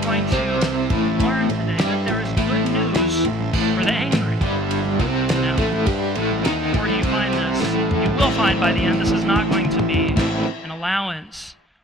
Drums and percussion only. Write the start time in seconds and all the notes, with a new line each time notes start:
0.02 ride
0.18 high conga
0.32 kick, snare, ride
0.61 snare, ride
0.90 kick, ride, low conga
1.06 high conga
1.20 kick, ride
1.50 ride
1.79 snare, ride
2.08 ride, low conga
2.24 snare
2.37 kick, ride
2.52 high conga
2.66 ride
2.95 snare, ride
3.25 ride, low conga
3.39 high conga
3.53 kick, crash
3.83 ride
3.97 high conga
4.12 snare, ride
4.41 kick, ride, low conga
4.71 ride
4.85 high conga
4.99 kick, ride
5.29 snare, ride
5.57 kick, ride, low conga
5.72 high conga
5.86 kick, ride
6.15 ride
6.31 high conga
6.45 snare, ride
6.74 kick, ride, low conga
6.89 high conga
7.03 kick, ride
7.19 high conga
7.33 snare, ride
7.63 snare, high conga
7.77 high conga
7.91 mid tom, low conga
8.05 floor tom, low conga
8.20 kick, crash, high conga
8.49 kick, crash
8.64 crash
8.78 kick, crash
8.93 crash
9.07 kick, crash
9.21 crash
9.36 kick, crash
9.51 snare
9.65 high tom
9.79 mid tom
9.94 mid tom
10.08 floor tom
10.17 kick, snare, crash